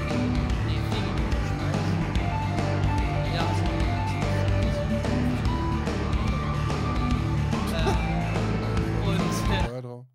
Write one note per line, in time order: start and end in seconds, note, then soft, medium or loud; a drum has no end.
0.00 0.22 D5 medium
0.08 0.31 D1 medium
0.08 0.32 D2 medium
0.08 0.32 B2 medium
0.08 0.29 D4 medium
0.08 0.29 F#4 medium
0.08 0.30 A4 medium
0.08 0.30 D5 medium
0.08 snare loud
0.08 open hi-hat medium
0.33 0.47 D1 medium
0.33 0.48 D2 medium
0.33 0.48 B2 medium
0.33 0.45 D4 medium
0.33 0.45 F#4 medium
0.33 0.45 A4 medium
0.33 0.46 D5 medium
0.33 kick medium
0.33 open hi-hat medium
0.49 0.83 D1 medium
0.49 0.73 D2 medium
0.49 0.74 A2 medium
0.49 0.71 D4 medium
0.49 0.71 F#4 medium
0.49 0.71 A4 medium
0.49 0.71 E5 medium
0.49 kick loud
0.49 open hi-hat medium
0.75 0.89 D2 medium
0.75 0.89 A2 medium
0.75 0.87 D4 medium
0.75 0.87 F#4 medium
0.75 0.88 A4 medium
0.75 0.88 C5 loud
0.75 open hi-hat soft
0.91 1.25 F#1 medium
0.91 1.15 D2 medium
0.91 1.15 A2 medium
0.91 1.12 D4 loud
0.91 1.12 F#4 loud
0.91 1.12 A4 loud
0.91 1.12 D5 loud
0.91 snare loud
0.91 open hi-hat medium
1.16 1.31 D2 medium
1.16 1.31 A2 medium
1.16 1.28 D4 medium
1.16 1.29 F#4 medium
1.16 1.29 A4 medium
1.16 1.29 C5 medium
1.16 kick medium
1.16 open hi-hat medium
1.31 1.54 G1 medium
1.31 1.56 G2 medium
1.31 1.56 D3 medium
1.31 1.53 D4 loud
1.31 1.54 G4 medium
1.31 1.54 B4 loud
1.31 1.54 D5 loud
1.31 kick loud
1.31 open hi-hat medium
1.58 1.72 G1 medium
1.58 1.72 G2 medium
1.58 1.72 D3 medium
1.58 1.70 D4 loud
1.58 1.70 G4 medium
1.58 1.71 B4 medium
1.58 1.71 D5 loud
1.58 open hi-hat medium
1.72 1.96 G1 medium
1.72 1.98 G2 medium
1.72 1.98 E3 loud
1.72 1.94 D4 medium
1.72 1.94 G4 medium
1.72 1.94 B4 medium
1.72 1.94 D5 medium
1.72 snare loud
1.72 open hi-hat medium
2.00 2.13 G1 medium
2.00 2.14 G2 medium
2.00 2.14 E3 medium
2.00 2.12 D4 medium
2.00 2.12 G4 medium
2.00 2.12 B4 medium
2.00 2.13 D5 medium
2.00 open hi-hat medium
2.15 2.49 G1 medium
2.15 2.39 G2 medium
2.15 2.39 D3 medium
2.15 2.36 D4 medium
2.15 2.37 G4 medium
2.15 2.37 B4 medium
2.15 2.30 F5 medium
2.15 kick loud
2.15 open hi-hat medium
2.19 2.38 D5 medium
2.32 2.44 A5 medium
2.41 2.55 G2 medium
2.41 2.55 D3 medium
2.41 2.54 D4 medium
2.41 2.55 G4 medium
2.41 2.55 B4 medium
2.41 open hi-hat medium
2.45 2.55 D5 medium
2.45 2.61 F5 medium
2.56 2.90 G1 medium
2.56 2.80 G2 medium
2.56 2.80 D3 loud
2.56 2.78 D4 medium
2.56 2.78 G4 medium
2.56 2.78 B4 medium
2.56 2.78 D5 loud
2.56 snare loud
2.56 open hi-hat medium
2.61 2.74 D5 loud
2.74 2.85 F5 medium
2.82 2.96 G2 medium
2.82 2.96 D3 medium
2.82 2.95 D4 medium
2.82 2.95 G4 medium
2.82 2.95 B4 medium
2.82 kick medium
2.82 open hi-hat medium
2.86 2.96 D5 medium
2.86 2.99 A5 medium
2.98 3.20 G1 medium
2.98 3.22 G2 medium
2.98 3.22 D3 medium
2.98 3.20 D4 loud
2.98 3.20 G4 medium
2.98 3.20 B4 medium
2.98 3.20 D5 loud
2.98 kick loud
2.98 open hi-hat medium
3.02 3.13 F5 medium
3.16 3.27 D5 medium
3.24 3.37 G1 medium
3.24 3.37 G2 medium
3.24 3.38 D3 medium
3.24 3.36 D4 medium
3.24 3.37 G4 medium
3.24 3.37 B4 medium
3.24 3.37 D5 medium
3.24 3.40 F5 medium
3.24 open hi-hat medium
3.39 3.61 G1 medium
3.39 3.63 G2 medium
3.39 3.63 E3 medium
3.39 3.60 D4 medium
3.39 3.61 G4 medium
3.39 3.62 B4 medium
3.39 3.62 D5 medium
3.39 3.54 A5 medium
3.39 snare loud
3.39 open hi-hat medium
3.56 3.68 F5 medium
3.66 3.78 G1 medium
3.66 3.79 G2 medium
3.66 3.79 E3 medium
3.66 3.78 D4 medium
3.66 3.78 G4 medium
3.66 3.78 B4 medium
3.66 3.81 D5 loud
3.66 3.79 D5 medium
3.66 kick medium
3.66 open hi-hat medium
3.80 4.14 G1 medium
3.80 4.04 G2 medium
3.80 4.05 D3 medium
3.80 4.01 D4 medium
3.80 4.01 G4 medium
3.80 4.02 B4 medium
3.80 4.02 D5 medium
3.80 3.95 F5 medium
3.80 kick loud
3.80 open hi-hat medium
3.96 4.09 A5 medium
4.05 4.20 G2 medium
4.05 4.21 D3 medium
4.05 4.17 D4 medium
4.05 4.18 G4 medium
4.05 4.18 B4 medium
4.05 4.19 D5 medium
4.05 open hi-hat medium
4.11 4.23 F5 medium
4.21 4.56 G1 medium
4.21 4.46 G2 medium
4.21 4.46 D3 loud
4.21 4.42 D4 medium
4.21 4.42 G4 medium
4.21 4.42 B4 medium
4.21 4.43 D5 loud
4.21 4.36 D5 medium
4.21 snare loud
4.21 open hi-hat medium
4.38 5.17 D5 medium
4.48 4.62 G2 medium
4.48 4.62 D3 medium
4.48 4.60 D4 medium
4.48 4.60 G4 medium
4.48 4.60 B4 medium
4.48 4.61 D5 medium
4.48 kick medium
4.48 open hi-hat medium
4.62 4.85 D1 medium
4.62 4.87 D2 medium
4.62 4.87 A2 medium
4.62 4.84 D4 medium
4.62 4.85 F#4 medium
4.62 kick loud
4.62 open hi-hat medium
4.66 4.85 A4 medium
4.66 4.85 D5 loud
4.87 5.02 D1 medium
4.87 5.03 D2 medium
4.87 5.03 A2 medium
4.87 5.00 D4 medium
4.87 5.00 F#4 medium
4.87 5.01 A4 medium
4.87 5.01 D5 loud
4.87 open hi-hat medium
5.03 5.27 D1 medium
5.03 5.28 D2 medium
5.03 5.29 B2 medium
5.03 5.25 D4 medium
5.03 5.25 F#4 medium
5.03 5.25 A4 medium
5.03 5.26 D5 loud
5.03 snare loud
5.03 open hi-hat medium
5.27 5.44 D2 medium
5.27 5.44 B2 medium
5.27 5.41 D4 medium
5.27 5.42 F#4 medium
5.27 5.42 A4 medium
5.27 5.42 D5 medium
5.27 open hi-hat medium
5.32 5.44 D1 medium
5.44 5.79 D1 medium
5.44 5.70 D2 medium
5.44 5.70 A2 medium
5.44 5.66 D4 medium
5.44 5.66 F#4 medium
5.44 5.67 A4 medium
5.44 5.67 D5 medium
5.44 kick loud
5.44 open hi-hat medium
5.48 5.74 B5 loud
5.71 5.85 D2 medium
5.71 5.85 A2 medium
5.71 5.83 D4 medium
5.71 5.83 F#4 medium
5.71 5.84 A4 medium
5.71 5.84 D5 medium
5.71 open hi-hat soft
5.76 6.01 D6 medium
5.86 6.21 D1 medium
5.86 6.11 D2 medium
5.86 6.11 A2 loud
5.86 6.08 D4 medium
5.86 6.08 F#4 medium
5.86 6.08 A4 medium
5.86 6.09 D5 loud
5.86 snare loud
5.86 open hi-hat medium
6.12 6.26 D2 medium
6.12 6.27 A2 medium
6.12 6.26 D4 medium
6.12 6.26 A4 medium
6.12 kick medium
6.12 open hi-hat medium
6.17 6.27 F#4 medium
6.17 6.27 B4 medium
6.17 6.43 D6 medium
6.27 6.50 D1 medium
6.27 6.52 D2 medium
6.27 6.52 A2 medium
6.27 kick loud
6.27 open hi-hat medium
6.32 6.51 D4 loud
6.32 6.51 F#4 medium
6.32 6.52 A4 medium
6.32 6.52 D5 loud
6.44 7.24 D6 loud
6.54 6.67 D1 medium
6.54 6.67 D2 medium
6.54 6.68 A2 medium
6.54 6.68 D4 medium
6.54 open hi-hat medium
6.58 6.68 F#4 medium
6.58 6.68 A4 medium
6.58 6.69 D5 loud
6.68 6.92 D1 medium
6.68 6.93 D2 medium
6.68 6.94 B2 loud
6.68 snare loud
6.68 open hi-hat medium
6.73 6.92 D4 medium
6.73 6.93 F#4 medium
6.73 6.92 A4 medium
6.73 6.93 C5 medium
6.95 7.08 D1 medium
6.95 7.09 D2 medium
6.95 7.10 B2 medium
6.95 7.09 D4 medium
6.95 7.09 F#4 medium
6.95 7.09 D5 medium
6.95 kick medium
6.95 open hi-hat medium
6.99 7.10 A4 medium
7.10 7.45 D1 medium
7.10 7.35 D2 medium
7.10 7.35 A2 medium
7.10 7.32 D4 medium
7.10 7.33 F#4 medium
7.10 7.33 A4 medium
7.10 kick loud
7.10 open hi-hat medium
7.15 7.34 D5 medium
7.37 7.50 D2 medium
7.37 7.51 A2 medium
7.37 7.50 D4 medium
7.37 7.50 F#4 medium
7.37 7.50 A4 medium
7.37 7.51 D5 loud
7.37 open hi-hat medium
7.51 7.94 D1 medium
7.51 7.76 D2 medium
7.51 7.77 A2 medium
7.51 7.75 D4 medium
7.51 7.81 D6 loud
7.51 snare loud
7.51 open hi-hat medium
7.56 7.75 F#4 medium
7.56 7.76 A4 medium
7.56 7.75 E5 medium
7.77 7.92 D2 medium
7.77 7.92 A2 medium
7.77 7.92 D4 medium
7.77 kick medium
7.77 open hi-hat medium
7.82 7.92 F#4 medium
7.82 7.92 A4 medium
7.82 7.92 D5 medium
7.82 7.96 A5 medium
7.93 8.16 A1 medium
7.93 8.18 A2 medium
7.93 8.18 E3 medium
7.93 8.14 C#4 medium
7.93 8.15 E4 medium
7.93 8.15 A4 medium
7.93 8.15 C#5 loud
7.93 kick loud
7.93 open hi-hat medium
7.97 8.09 G5 loud
8.10 8.23 F5 medium
8.20 8.33 A1 medium
8.20 8.33 A2 medium
8.20 8.34 E3 medium
8.20 8.33 C#4 medium
8.20 8.33 E4 medium
8.20 8.34 A4 medium
8.20 8.34 C#5 medium
8.20 open hi-hat medium
8.24 8.39 C5 loud
8.34 8.58 A1 medium
8.34 8.59 A2 medium
8.34 8.59 F#3 medium
8.34 8.58 C#4 medium
8.34 snare loud
8.34 open hi-hat medium
8.38 8.58 E4 medium
8.38 8.58 A4 medium
8.38 8.50 A4 medium
8.38 8.58 C#5 medium
8.52 8.73 A4 medium
8.62 8.75 A1 medium
8.62 8.75 A2 medium
8.62 8.76 F#3 medium
8.62 8.75 C#4 medium
8.62 8.75 E4 medium
8.62 8.76 A4 medium
8.62 open hi-hat soft
8.66 8.76 C#5 medium
8.77 9.11 A1 loud
8.77 9.01 A2 medium
8.77 9.01 E3 medium
8.77 9.00 C#4 medium
8.77 9.00 E4 medium
8.77 kick loud
8.77 open hi-hat medium
8.82 9.00 A4 medium
8.82 9.01 C#5 medium
9.04 9.17 A2 medium
9.04 9.17 E3 medium
9.04 9.17 C#4 medium
9.04 9.16 E4 medium
9.04 9.17 A4 medium
9.04 9.17 C#5 loud
9.04 open hi-hat soft
9.18 9.53 A1 medium
9.18 9.43 A2 medium
9.18 9.43 E3 loud
9.18 9.40 C#4 loud
9.18 9.40 E4 medium
9.18 9.41 A4 medium
9.18 9.41 C#5 loud
9.18 9.47 C6 loud
9.18 snare loud
9.18 open hi-hat medium
9.45 9.59 A2 medium
9.45 9.59 E3 medium
9.45 9.57 C#4 medium
9.45 9.58 E4 medium
9.45 9.57 A4 medium
9.45 9.57 C#5 medium
9.45 kick medium
9.45 open hi-hat medium
9.49 9.62 A5 medium
9.59 9.68 G1 medium
9.59 9.68 G2 medium
9.59 9.68 D3 medium
9.59 9.68 D4 loud
9.59 9.68 G4 medium
9.59 9.68 B4 medium
9.59 9.68 D5 loud
9.59 kick loud
9.59 open hi-hat medium
9.63 9.68 G5 loud